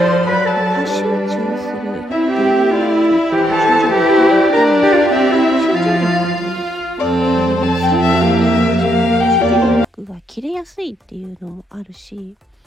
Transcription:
Already playing: F3 C5 D5 C6
0.27 F#3 B4 D5 B5
0.47 A4 A5
0.87 G3 D4 B4 D5
1.49 B3
2.10 C4 E4 E5
2.30 G4 G5
2.71 E4 F4 D5 F5
2.92 E4 E5
3.32 E3 G4 C5 G5
3.51 A4 A5
3.92 E4 G4 B4 G5
4.12 C5
4.31 D5
4.52 D4 A#4 A#5
4.83 G4 G5
4.93 F4 F5
5.13 C4 G4 E5 G5
5.33 E4 E5
5.75 F3 F4 F5
6.38 F4
7.00 F2 C4 A4 D5
7.21 C5
7.60 C4 A4 A5
7.83 G5
8.01 E5
8.21 A#3 G4 F5
8.42 E5
8.80 A#3 G4 F5
9.21 G5
9.40 E2 A#3 G4 D5
9.62 C5
9.80 F5

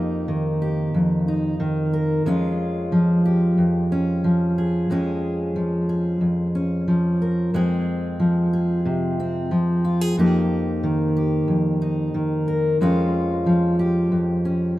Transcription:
Already playing: F2 A#3 D#4 G4
0.28 D#3
0.62 G4
0.94 F2
1.28 D#4
1.60 D#3
1.93 A#4
2.26 F2 G#3 C#4 F4
2.92 F3
3.26 G4
3.58 F2
3.92 C#4
4.24 F3
4.58 G#4
4.90 F2 G#3 C#4 G#4
5.56 F3
5.89 G#4
6.21 F2
6.55 C#4
6.88 F3
7.22 A#4
7.54 F2 G#3 C4 G#4
8.20 F3
8.53 G#4
8.85 C3
9.20 C4
9.51 F3
9.84 F4
10.01 G#4
10.18 F2 A#3 D#4 G4
10.83 D#3
11.17 G4
11.48 F2
11.82 D#4
12.14 D#3
12.48 A#4
12.81 F2 G#3 C#4 F4
13.46 F3
13.79 G4
14.12 F2
14.45 C#4

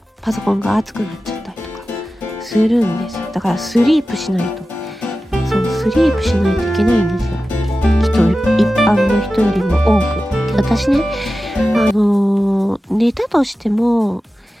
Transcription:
0.31 C3 G3 B3 E4 G4
0.62 C3 G3 B3 E4 G4
0.94 C3 G3 B3 E4 G4
1.25 C3 G3 B3 E4 G4
1.56 F3 C4 E4 A4
1.88 F3 C4 E4 A4
2.21 F3 C4 E4 A4
2.51 F3 C4 E4 A4
2.81 A#2 D3 F3 A#3 D4 G#4
3.13 A#2 D3 F3 A#3 D4 G#4
3.45 A#2 D3 F3 A#3 D4 G#4
3.76 A#2 D3 F3 A#3 D4 G#4
4.08 G2 D3 F3 B3 D4 G4
4.38 G2 D3 F3 B3 D4 G4
4.69 G2 D3 F3 B3 D4 G4
5.01 G2 D3 F3 B3 D4 G4
5.32 C2 C3 G3 B3 E4 G4
5.51 A4
5.64 C3 G3 B3 E4 G4
5.83 B4
5.94 D2 C3 G3 B3 E4 G4 C5
6.14 A4
6.25 E2 C3 G3 B3 E4 G4 B4
6.44 B3 E4 G4
6.56 F2 F3 C4 E4 F4 A4
6.87 A1 F3 C4 E4 A4
7.19 B1 F3 C4 E4 A4
7.49 C2 F3 C4 E4 A4
7.68 C4 E4 A4
7.81 D2 D3 A3 D4 E4 G4 A4
8.03 A4
8.13 D3 A3 D4 E4 A4
8.34 B4
8.43 A1 D3 A3 D4 E4 A4 C5
8.75 D3 A3 D4 E4 A4 D5
8.94 D4 E4 A4 C5
9.07 G1 D3 G3 B3 D4 G4 B4
9.30 A4
9.38 D3 G3 B3 D4 G4
9.61 B4
9.69 D2 D3 G3 B3 D4 G4 D5
10.00 D3 G3 B3 D4 G4
10.18 B3 D4 G4
10.31 C2 C3 E3 D4 G4 A4
10.54 B4
10.63 C3 E3 D4 G4
10.83 C5
10.93 G1 C3 E3 D4 G4 D5
11.14 B4
11.25 C3 E3 D4 G4
11.43 E3 D4 G4
11.55 D2 D3 A3 C4 F#4 A4 C5
11.75 D5
11.86 D3 A3 C4 F#4 A4

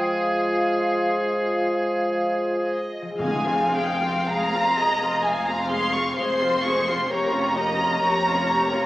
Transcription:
Already playing: F3 G#3 C4 F4 G#4 F5
2.68 D#5
3.02 F3
3.06 G#3
3.11 C4
3.15 F2 F4
3.21 F1 F2 G#3 G#4 F5 G#5
3.46 C4 F4
3.74 G#3 G#4 G5
4.01 C4 F4
4.27 F1 F2 G#3 G#4 F5 A#5
4.52 C4 F4
4.77 G#3 G#4 D#5
5.01 C4 F4
5.23 F1 F2 G#3 G#4 F5 G#5
5.47 C4 F4 A#5
5.71 G#3 G#4 C6
5.93 C4 F4 C#6
6.17 F1 F2 G#3 G#4 C5 C6
6.41 C4 F4
6.64 G#3 G#4 C#6
6.87 C4 F4 C6
6.91 F3
6.96 A#3
7.00 C#4
7.04 G4
7.09 F1 F2 A#3 G4 C#5 A#5
7.31 C#4 F4
7.54 A#3 G4 D#5
7.77 C#4 F4
8.00 F1 F2 A#3 G4 C#5
8.25 C#4 F4
8.49 A#3 G4
8.72 C#4 F4

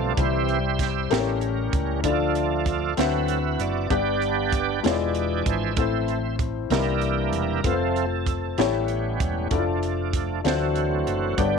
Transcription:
Already playing: B1 G2 F3 G3 A3 C4 F4 A4 D5
0.17 C2 C3 E3 G3 C4 E4 G4 C5 E5, kick, closed hi-hat
0.49 closed hi-hat
0.79 kick, snare, closed hi-hat
1.10 A1 A2 G3 A3 A#3 C#4 G4 A#4, snare, closed hi-hat
1.17 C#4
1.41 closed hi-hat
1.73 C#2, kick, closed hi-hat
2.03 D2 D3 F3 A3 D4 E4 F4 A4 D5, kick, closed hi-hat
2.11 F4
2.35 closed hi-hat
2.66 kick, closed hi-hat
2.97 D2 D3 F#3 A3 C4 E4 F#4 B4 E5, snare, closed hi-hat
3.28 closed hi-hat
3.59 F#1 D5, closed hi-hat
3.90 G1 G2 G3 B3 D4 G4 B4 D5, kick, closed hi-hat
4.22 closed hi-hat
4.52 kick, closed hi-hat
4.84 E1 E3 G#3 D4 E4 F4 G#4 C#5, snare, closed hi-hat
4.92 D5
5.15 closed hi-hat
5.46 G#1 C5 E5, kick, closed hi-hat
5.77 A1 A2 E3 A3 C4 E4 C5, kick, closed hi-hat
6.08 closed hi-hat
6.39 kick, closed hi-hat
6.70 C2 C3 E3 G3 A#3 C4 D4 D#4 E4 G4 A#4, snare, closed hi-hat
6.78 E4
7.01 closed hi-hat
7.32 E1, closed hi-hat
7.64 F1 F3 A3 C4 F4 A4 B4, kick, closed hi-hat
7.72 C5
7.96 closed hi-hat
8.26 kick, closed hi-hat
8.58 A1 A2 G3 A3 B3 C#4 E4 G4 C#5, snare, closed hi-hat
8.88 closed hi-hat
9.20 E1, kick, closed hi-hat
9.51 F1 F3 A3 D4 E4 D5, kick, closed hi-hat
9.58 F4
9.83 closed hi-hat
10.13 kick, closed hi-hat
10.44 D2 D3 E3 F#3 A3 C4 D4 F4 F#4 C5, snare, closed hi-hat
10.52 F#4
10.75 closed hi-hat
11.07 F#1, closed hi-hat
11.37 G1 G2 D3 G3 B3 D4 G4 C#5, kick, closed hi-hat
11.46 D5

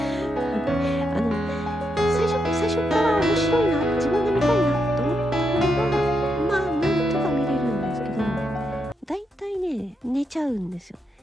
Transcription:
Already playing: C#2 C#4 D#4 C#5 E5 G#5
0.05 C#5
0.22 G#4
0.36 B3 G#5
0.53 E5
0.67 E2 C#4
0.84 C#5
1.01 G#5
1.17 C#5
1.31 G#3 G#4
1.49 C#5
1.66 G#5
1.81 C#5
1.97 E2 G#4
2.14 B4
2.31 G#5
2.45 E4 B4
2.62 G#4
2.77 B4
2.91 D#4 G#5
3.08 B4
3.17 G#1
3.22 E4
3.36 B4
3.52 G#5
3.66 B4
3.81 B3 G#4
3.98 B4
4.13 G#5
4.28 B4
4.35 B1
4.41 D4
4.59 D5
4.74 G#5
4.88 D5
5.04 G#4
5.18 D5
5.32 E4 G#5
5.48 D5
5.56 C#2
5.61 F4
5.77 C#5
5.92 G#4 G#5
6.07 F5
6.22 C#5
6.37 G#4
6.53 G#5
6.67 F5
6.82 D2 E4
7.00 B4
7.14 D4 F#5
7.31 B4
7.46 B3 F#4
7.65 B4
7.83 F#5
8.00 B4
8.19 C#2 A3
8.37 C#5
8.55 F#5
8.72 C#5

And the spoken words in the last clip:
あの最初最初から面白いな自分が見たいなと思ったものはまあなんとか見れるんですけど大体ね寝ちゃうんですよ。